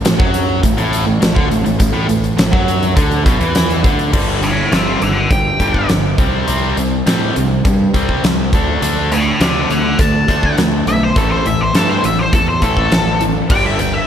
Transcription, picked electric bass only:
0, 0, Header, 1, 2, 480
1, 0, Start_track
1, 0, Tempo, 585366
1, 1480, Time_signature, 4, 2, 24, 8
1, 11536, End_track
2, 0, Start_track
2, 0, Title_t, "Picked electric bass"
2, 0, Program_c, 0, 34
2, 47, Note_on_c, 0, 33, 89
2, 155, Note_off_c, 0, 33, 0
2, 160, Note_on_c, 0, 42, 104
2, 496, Note_off_c, 0, 42, 0
2, 519, Note_on_c, 0, 33, 79
2, 633, Note_off_c, 0, 33, 0
2, 647, Note_on_c, 0, 33, 94
2, 868, Note_off_c, 0, 33, 0
2, 881, Note_on_c, 0, 33, 75
2, 993, Note_off_c, 0, 33, 0
2, 997, Note_on_c, 0, 33, 84
2, 1111, Note_off_c, 0, 33, 0
2, 1119, Note_on_c, 0, 38, 91
2, 1231, Note_off_c, 0, 38, 0
2, 1237, Note_on_c, 0, 33, 88
2, 1350, Note_off_c, 0, 33, 0
2, 1358, Note_on_c, 0, 33, 83
2, 1471, Note_off_c, 0, 33, 0
2, 1474, Note_on_c, 0, 33, 80
2, 1588, Note_off_c, 0, 33, 0
2, 1600, Note_on_c, 0, 33, 88
2, 1711, Note_off_c, 0, 33, 0
2, 1718, Note_on_c, 0, 33, 80
2, 1941, Note_off_c, 0, 33, 0
2, 1955, Note_on_c, 0, 33, 83
2, 2068, Note_off_c, 0, 33, 0
2, 2074, Note_on_c, 0, 42, 101
2, 2410, Note_off_c, 0, 42, 0
2, 2431, Note_on_c, 0, 38, 91
2, 2657, Note_off_c, 0, 38, 0
2, 2670, Note_on_c, 0, 35, 95
2, 2785, Note_off_c, 0, 35, 0
2, 2793, Note_on_c, 0, 40, 90
2, 3129, Note_off_c, 0, 40, 0
2, 3152, Note_on_c, 0, 38, 95
2, 3377, Note_off_c, 0, 38, 0
2, 3389, Note_on_c, 0, 31, 101
2, 3777, Note_off_c, 0, 31, 0
2, 3869, Note_on_c, 0, 31, 87
2, 4065, Note_off_c, 0, 31, 0
2, 4113, Note_on_c, 0, 31, 79
2, 4307, Note_off_c, 0, 31, 0
2, 4350, Note_on_c, 0, 31, 86
2, 4545, Note_off_c, 0, 31, 0
2, 4591, Note_on_c, 0, 31, 83
2, 4785, Note_off_c, 0, 31, 0
2, 4836, Note_on_c, 0, 31, 84
2, 5029, Note_off_c, 0, 31, 0
2, 5068, Note_on_c, 0, 36, 84
2, 5264, Note_off_c, 0, 36, 0
2, 5315, Note_on_c, 0, 36, 98
2, 5508, Note_off_c, 0, 36, 0
2, 5551, Note_on_c, 0, 36, 87
2, 5746, Note_off_c, 0, 36, 0
2, 5794, Note_on_c, 0, 45, 88
2, 5988, Note_off_c, 0, 45, 0
2, 6039, Note_on_c, 0, 36, 82
2, 6231, Note_off_c, 0, 36, 0
2, 6273, Note_on_c, 0, 43, 85
2, 6468, Note_off_c, 0, 43, 0
2, 6511, Note_on_c, 0, 36, 86
2, 6706, Note_off_c, 0, 36, 0
2, 6754, Note_on_c, 0, 36, 92
2, 6993, Note_off_c, 0, 36, 0
2, 6993, Note_on_c, 0, 38, 100
2, 7188, Note_off_c, 0, 38, 0
2, 7233, Note_on_c, 0, 38, 98
2, 7621, Note_off_c, 0, 38, 0
2, 7712, Note_on_c, 0, 38, 93
2, 7908, Note_off_c, 0, 38, 0
2, 7953, Note_on_c, 0, 38, 81
2, 8148, Note_off_c, 0, 38, 0
2, 8193, Note_on_c, 0, 38, 83
2, 8388, Note_off_c, 0, 38, 0
2, 8432, Note_on_c, 0, 38, 93
2, 8628, Note_off_c, 0, 38, 0
2, 8673, Note_on_c, 0, 38, 89
2, 8868, Note_off_c, 0, 38, 0
2, 8912, Note_on_c, 0, 35, 90
2, 9108, Note_off_c, 0, 35, 0
2, 9152, Note_on_c, 0, 33, 91
2, 9348, Note_off_c, 0, 33, 0
2, 9389, Note_on_c, 0, 33, 86
2, 9586, Note_off_c, 0, 33, 0
2, 9626, Note_on_c, 0, 43, 88
2, 9824, Note_off_c, 0, 43, 0
2, 9868, Note_on_c, 0, 33, 78
2, 10066, Note_off_c, 0, 33, 0
2, 10110, Note_on_c, 0, 40, 83
2, 10307, Note_off_c, 0, 40, 0
2, 10351, Note_on_c, 0, 33, 77
2, 10547, Note_off_c, 0, 33, 0
2, 10591, Note_on_c, 0, 33, 90
2, 10980, Note_off_c, 0, 33, 0
2, 11067, Note_on_c, 0, 31, 91
2, 11458, Note_off_c, 0, 31, 0
2, 11536, End_track
0, 0, End_of_file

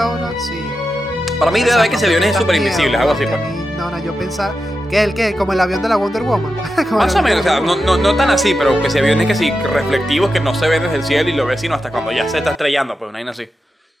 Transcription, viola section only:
0, 0, Header, 1, 2, 480
1, 0, Start_track
1, 0, Key_signature, 2, "major"
1, 0, Tempo, 406504
1, 354, Time_signature, 4, 2, 24, 8
1, 3709, Tempo, 432277
1, 6589, Tempo, 408719
1, 11389, Tempo, 422535
1, 14490, End_track
2, 0, Start_track
2, 0, Title_t, "Viola section"
2, 0, Program_c, 0, 48
2, 0, Note_on_c, 0, 73, 59
2, 350, Note_on_c, 0, 71, 63
2, 357, Note_off_c, 0, 73, 0
2, 1763, Note_off_c, 0, 71, 0
2, 1776, Note_on_c, 0, 71, 64
2, 2249, Note_off_c, 0, 71, 0
2, 2264, Note_on_c, 0, 74, 78
2, 3202, Note_off_c, 0, 74, 0
2, 3222, Note_on_c, 0, 71, 69
2, 3697, Note_off_c, 0, 71, 0
2, 3698, Note_on_c, 0, 73, 68
2, 4173, Note_off_c, 0, 73, 0
2, 4183, Note_on_c, 0, 74, 56
2, 4604, Note_off_c, 0, 74, 0
2, 4659, Note_on_c, 0, 69, 60
2, 5111, Note_off_c, 0, 69, 0
2, 5134, Note_on_c, 0, 71, 58
2, 5626, Note_on_c, 0, 69, 54
2, 5628, Note_off_c, 0, 71, 0
2, 6104, Note_off_c, 0, 69, 0
2, 6116, Note_on_c, 0, 66, 65
2, 6554, Note_off_c, 0, 66, 0
2, 6578, Note_on_c, 0, 62, 65
2, 7073, Note_off_c, 0, 62, 0
2, 7081, Note_on_c, 0, 66, 68
2, 8032, Note_off_c, 0, 66, 0
2, 8046, Note_on_c, 0, 66, 66
2, 8522, Note_off_c, 0, 66, 0
2, 8526, Note_on_c, 0, 64, 75
2, 9011, Note_off_c, 0, 64, 0
2, 9022, Note_on_c, 0, 62, 77
2, 9947, Note_off_c, 0, 62, 0
2, 9968, Note_on_c, 0, 61, 81
2, 10427, Note_on_c, 0, 57, 74
2, 10436, Note_off_c, 0, 61, 0
2, 11371, Note_on_c, 0, 59, 72
2, 11386, Note_off_c, 0, 57, 0
2, 11847, Note_off_c, 0, 59, 0
2, 11856, Note_on_c, 0, 61, 64
2, 13547, Note_off_c, 0, 61, 0
2, 13783, Note_on_c, 0, 64, 69
2, 14490, Note_off_c, 0, 64, 0
2, 14490, End_track
0, 0, End_of_file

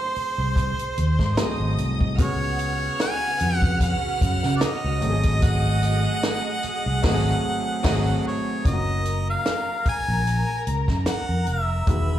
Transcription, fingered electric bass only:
0, 0, Header, 1, 3, 480
1, 0, Start_track
1, 0, Key_signature, 6, "major"
1, 0, Tempo, 808625
1, 1296, Time_signature, 4, 2, 24, 8
1, 7234, End_track
2, 0, Start_track
2, 0, Title_t, "Fingered electric bass"
2, 0, Program_c, 0, 33
2, 227, Note_on_c, 0, 36, 82
2, 431, Note_off_c, 0, 36, 0
2, 581, Note_on_c, 0, 39, 83
2, 690, Note_off_c, 0, 39, 0
2, 709, Note_on_c, 0, 44, 91
2, 802, Note_off_c, 0, 44, 0
2, 949, Note_on_c, 0, 32, 89
2, 1042, Note_off_c, 0, 32, 0
2, 1061, Note_on_c, 0, 36, 81
2, 1299, Note_off_c, 0, 36, 0
2, 1299, Note_on_c, 0, 37, 96
2, 1710, Note_off_c, 0, 37, 0
2, 2024, Note_on_c, 0, 41, 93
2, 2338, Note_off_c, 0, 41, 0
2, 2503, Note_on_c, 0, 42, 83
2, 2612, Note_off_c, 0, 42, 0
2, 2637, Note_on_c, 0, 49, 90
2, 2728, Note_off_c, 0, 49, 0
2, 2875, Note_on_c, 0, 37, 82
2, 2967, Note_off_c, 0, 37, 0
2, 2984, Note_on_c, 0, 32, 90
2, 3598, Note_off_c, 0, 32, 0
2, 4073, Note_on_c, 0, 36, 92
2, 4165, Note_off_c, 0, 36, 0
2, 4180, Note_on_c, 0, 32, 97
2, 4345, Note_off_c, 0, 32, 0
2, 4659, Note_on_c, 0, 32, 97
2, 4824, Note_off_c, 0, 32, 0
2, 5137, Note_on_c, 0, 30, 100
2, 5547, Note_off_c, 0, 30, 0
2, 5986, Note_on_c, 0, 34, 86
2, 6190, Note_off_c, 0, 34, 0
2, 6334, Note_on_c, 0, 37, 77
2, 6444, Note_off_c, 0, 37, 0
2, 6460, Note_on_c, 0, 42, 88
2, 6555, Note_off_c, 0, 42, 0
2, 6702, Note_on_c, 0, 41, 81
2, 6796, Note_off_c, 0, 41, 0
2, 6812, Note_on_c, 0, 29, 85
2, 7017, Note_off_c, 0, 29, 0
2, 7050, Note_on_c, 0, 28, 102
2, 7234, Note_off_c, 0, 28, 0
2, 7234, End_track
3, 0, Start_track
3, 0, Title_t, "Muted fingered electric bass strokes"
3, 98, Note_on_c, 9, 29, 47
3, 158, Note_off_c, 9, 29, 0
3, 3942, Note_on_c, 9, 29, 49
3, 4002, Note_off_c, 9, 29, 0
3, 5853, Note_on_c, 9, 29, 44
3, 5913, Note_off_c, 9, 29, 0
3, 7234, End_track
0, 0, End_of_file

